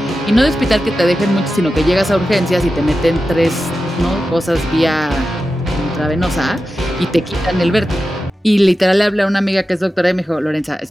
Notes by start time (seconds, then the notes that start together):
0.06 C#3 G#3, snare, crash
0.11 C#4
0.37 kick
0.63 kick, snare, crash
0.91 G#3 C#4
0.96 C#3
1.19 snare, crash
1.74 F2 C3, kick, snare, crash
1.79 F3
2.32 snare, crash
2.58 C3 F3, kick
2.64 F2
2.88 kick, snare, crash
3.16 kick
3.42 F2 C3, snare, crash
3.47 F3
3.73 snare
3.87 snare
3.99 F2 C3 F3, kick, snare, crash
4.28 muted distorted electric guitar stroke
4.55 C3 G3 C4, kick, snare, crash
5.10 A#2 F3 A#3, kick, snare, crash
5.39 F2 C3
5.66 F2 C3 F3, kick, snare, crash
5.95 F2 C3
6.22 F2 C3 F3, kick, snare, crash
6.51 muted distorted electric guitar stroke
6.78 C3 G3 C4, kick, snare, crash
7.32 A#2 F3 A#3, kick, snare, crash
7.61 F2 C3
7.88 F2 C3 F3, kick, snare, crash
8.16 F2 C3